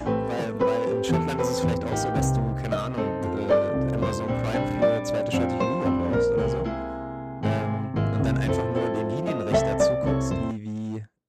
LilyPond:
<<
  \new Staff \with { instrumentName = "Nylon-string guitar" } { \time 4/4 \key c \major \tempo 4 = 114 r4 b'8 g'8 a'4 r4 | r4 ees''4. d''4 c''8~ | c''8 r8 d''4. c''4 bes'8~ | bes'8 r2. r8 |
r4. ees''8 e''8 d''8 des''8 c''8 | }
  \new Staff \with { instrumentName = "Nylon-string guitar" } { \time 4/4 \key c \major << { <c' g' b'>8 r8 <c' g' b'>4 r8 <c' g' b'>4 <bes ees' g'>8~ | <bes ees' g'>4. <c' ees' a'>4 <c' ees' a'>4. | <g c' d'>8 <g c' d'>4. <g c' d'>4 <g c' d'>8 r8 | <gis bes e'>8 <gis bes e'>4. <gis bes e'>8 r8 <gis bes e'>4 |
<c' e' a'>8 <c' e' a'>4. <c' e' a'>8 r8 <c' e' a'>4 | } \\ { a2 e2 | c2 f2 | bes,2 f2 | c2 c2 |
f2 c2 | } >> }
  \new Staff \with { instrumentName = "Double bass" } { \clef bass \time 4/4 \key c \major a,,2 e,4 e,8 a,,8 | c,2 f,4 c,8 f,8 | bes,,2 f,4 f,8 bes,,8 | c,2 gis,,4 gis,,8 c,8 |
f,2 c,4 c,8 f,8 | }
>>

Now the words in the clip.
weil, weil in Schottland ist es vielleicht auch so, dass du, keine Ahnung, äh, Amazon Prime für zweite schottische Liga brauchst oder so. Ähm, und dann einfach nur den Linienrichter zuguckst, wie, wie,